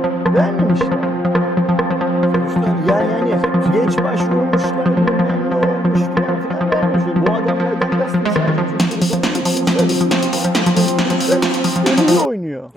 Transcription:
0.00 8.78 F3 medium
0.00 0.08 F3 medium
0.00 8.78 C4 medium
0.26 0.29 F3 medium
0.26 cross-stick medium
0.37 0.41 F3 medium
0.59 0.62 F3 medium
0.69 0.74 F3 medium
0.81 cross-stick medium
0.91 0.94 F3 medium
1.03 1.07 F3 medium
1.25 1.27 F3 medium
1.35 1.40 F3 medium
1.35 cross-stick medium
1.57 1.60 F3 medium
1.69 1.73 F3 medium
1.79 cross-stick medium
1.91 1.93 F3 medium
2.01 2.06 F3 medium
2.23 2.26 F3 medium
2.34 2.39 F3 medium
2.34 cross-stick medium
2.56 2.59 F3 medium
2.67 2.71 F3 medium
2.88 2.91 F3 medium
2.88 cross-stick medium
3.00 3.04 F3 medium
3.22 3.24 F3 medium
3.32 3.37 F3 medium
3.44 cross-stick medium
3.54 3.57 F3 medium
3.66 3.70 F3 medium
3.88 3.90 F3 medium
3.98 4.03 F3 medium
3.98 cross-stick medium
4.20 4.23 F3 medium
4.31 4.36 F3 medium
4.53 4.56 F3 medium
4.53 cross-stick medium
4.64 4.68 F3 medium
4.86 4.88 F3 medium
4.97 5.01 F3 medium
5.07 cross-stick medium
5.19 5.22 F3 medium
5.29 5.34 F3 medium
5.51 5.54 F3 medium
5.63 5.67 F3 medium
5.63 cross-stick medium
5.85 5.87 F3 medium
5.95 6.00 F3 medium
6.17 6.20 F3 medium
6.17 cross-stick medium
6.29 6.33 F3 medium
6.50 6.53 F3 medium
6.61 6.65 F3 medium
6.72 cross-stick medium
6.83 6.85 F3 medium
6.94 6.98 F3 medium
7.16 7.19 F3 medium
7.26 7.31 F3 medium
7.26 cross-stick medium
7.48 7.51 F3 medium
7.60 7.64 F3 medium
7.82 7.84 F3 medium
7.82 cross-stick medium
7.92 7.97 F3 medium
8.14 8.19 F3 medium
8.25 8.28 G#3 loud
8.36 8.41 D#3 medium
8.36 cross-stick medium
8.47 8.50 D#3 medium
8.58 8.62 F3 medium
8.80 12.25 F3 medium
8.80 8.84 F3 medium
8.80 12.25 C4 medium
8.80 snare soft
8.80 closed hi-hat medium
8.91 closed hi-hat medium
9.02 9.04 F3 medium
9.02 open hi-hat loud
9.13 9.17 F3 medium
9.13 closed hi-hat medium
9.23 snare soft
9.23 closed hi-hat medium
9.35 9.37 F3 medium
9.35 closed hi-hat medium
9.45 9.50 F3 medium
9.45 open hi-hat loud
9.57 closed hi-hat medium
9.67 9.70 F3 medium
9.67 snare medium
9.67 closed hi-hat medium
9.79 9.83 F3 medium
9.79 closed hi-hat medium
9.89 open hi-hat loud
10.01 10.03 F3 medium
10.01 closed hi-hat medium
10.11 10.16 F3 medium
10.11 snare medium
10.11 closed hi-hat medium
10.23 closed hi-hat medium
10.33 10.36 F3 medium
10.33 open hi-hat loud
10.44 10.49 F3 medium
10.44 closed hi-hat medium
10.55 snare medium
10.55 closed hi-hat medium
10.66 10.69 F3 medium
10.66 closed hi-hat medium
10.77 10.81 F3 medium
10.77 open hi-hat loud
10.88 closed hi-hat medium
10.99 11.01 F3 medium
10.99 snare medium
10.99 closed hi-hat medium
11.10 11.14 F3 medium
11.10 closed hi-hat medium
11.20 open hi-hat loud
11.32 11.35 F3 medium
11.32 closed hi-hat medium
11.42 11.47 F3 medium
11.42 snare medium
11.42 closed hi-hat medium
11.54 closed hi-hat medium
11.64 11.67 F3 medium
11.64 open hi-hat loud
11.76 11.80 F3 medium
11.76 closed hi-hat medium
11.86 snare medium
11.86 closed hi-hat medium
11.98 12.00 F3 medium
11.98 closed hi-hat medium
12.08 12.13 F3 medium
12.08 open hi-hat loud
12.19 closed hi-hat medium

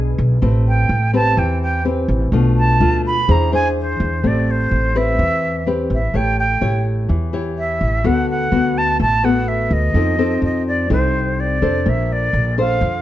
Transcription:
0.00 0.14 B1 medium
0.00 0.39 B2 medium
0.00 0.38 D4 medium
0.00 0.38 G#4 medium
0.00 0.38 B4 medium
0.18 0.40 B1 loud
0.42 0.86 A1 medium
0.42 1.35 A3 medium
0.42 0.89 C4 medium
0.42 0.89 G4 medium
0.42 0.90 B4 medium
0.68 1.11 G5 medium
0.89 1.34 A1 medium
1.13 1.81 C4 medium
1.13 1.81 G4 medium
1.13 1.81 B4 medium
1.13 1.40 A5 loud
1.37 2.05 E2 medium
1.37 2.30 E3 medium
1.37 1.62 G5 medium
1.62 1.84 G5 medium
1.85 2.31 C4 medium
1.85 2.31 G4 medium
1.85 2.31 B4 medium
2.08 2.31 A1 medium
2.32 2.77 B1 medium
2.32 3.26 B2 medium
2.32 2.76 A3 medium
2.32 2.77 D4 medium
2.32 2.77 F4 medium
2.58 3.02 A5 medium
2.80 3.25 D2 medium
2.80 3.12 A3 medium
2.80 3.12 D4 medium
2.80 3.13 F4 medium
3.07 3.33 B5 loud
3.28 3.96 E2 loud
3.28 4.21 E3 medium
3.28 3.48 D4 medium
3.28 3.48 G#4 medium
3.28 3.48 C5 medium
3.28 3.54 A#5 medium
3.52 4.20 D4 medium
3.52 4.20 G#4 medium
3.52 4.20 C5 medium
3.52 3.68 G#5 loud
3.80 4.29 C5 medium
4.00 4.22 E2 medium
4.23 4.68 A1 medium
4.23 5.16 A3 medium
4.23 4.91 C4 medium
4.23 4.91 G4 medium
4.23 4.52 D5 medium
4.51 4.99 C5 medium
4.71 5.15 A1 medium
4.95 5.63 C4 medium
4.95 5.63 G4 medium
4.95 5.63 B4 medium
4.95 5.67 E5 loud
5.19 5.86 E2 medium
5.19 6.12 E3 medium
5.67 5.98 C4 medium
5.67 5.99 G4 medium
5.67 5.99 B4 medium
5.90 6.12 A1 medium
5.90 6.18 E5 medium
6.14 6.58 A1 medium
6.14 7.07 A3 medium
6.14 6.45 E4 medium
6.14 6.45 G4 soft
6.14 6.45 C#5 medium
6.14 6.39 G5 medium
6.40 6.83 G5 medium
6.61 7.06 A1 medium
6.61 7.29 E4 medium
6.61 7.29 G4 medium
6.61 7.29 C#5 medium
7.09 7.77 E2 medium
7.09 8.02 E3 medium
7.33 8.01 E4 medium
7.33 8.01 G4 medium
7.33 8.01 C#5 medium
7.59 8.08 E5 medium
7.81 8.03 A1 medium
8.04 8.49 D2 medium
8.04 8.97 D3 medium
8.04 8.48 B3 medium
8.04 8.48 F#4 medium
8.04 8.48 A4 medium
8.04 8.29 F#5 loud
8.30 8.79 F#5 loud
8.51 8.96 D2 medium
8.51 8.99 B3 medium
8.51 8.99 F#4 medium
8.51 9.00 A4 medium
8.78 9.01 A5 loud
8.99 9.67 A1 medium
8.99 9.93 A3 medium
8.99 9.26 A5 loud
9.23 9.93 B3 medium
9.23 9.93 F#4 medium
9.23 9.93 A4 medium
9.23 9.50 F#5 loud
9.48 9.75 E5 medium
9.71 9.93 D2 medium
9.71 10.44 D#5 medium
9.94 10.39 F2 medium
9.94 10.88 F3 medium
9.94 10.15 C4 medium
9.94 10.15 D#4 medium
9.94 10.15 A4 medium
10.18 10.86 C4 medium
10.18 10.87 D#4 medium
10.18 10.87 A4 medium
10.42 10.87 F2 medium
10.42 10.66 D#5 medium
10.68 10.89 D5 medium
10.90 11.58 C2 medium
10.90 11.83 C3 medium
10.90 11.58 C4 medium
10.90 11.58 D#4 medium
10.90 11.58 A4 medium
10.90 11.42 C5 medium
11.40 11.91 D5 medium
11.62 11.84 F2 medium
11.62 12.30 D4 medium
11.62 12.30 A4 medium
11.62 12.30 C5 medium
11.85 12.30 A#1 medium
11.85 12.79 A#3 medium
11.85 12.14 E5 medium
12.12 12.59 D5 medium
12.33 12.78 A#1 medium
12.58 13.01 D4 medium
12.58 13.01 A4 medium
12.58 13.01 C5 medium
12.58 13.00 F5 medium
12.81 13.01 F2 medium
12.81 13.01 F3 medium

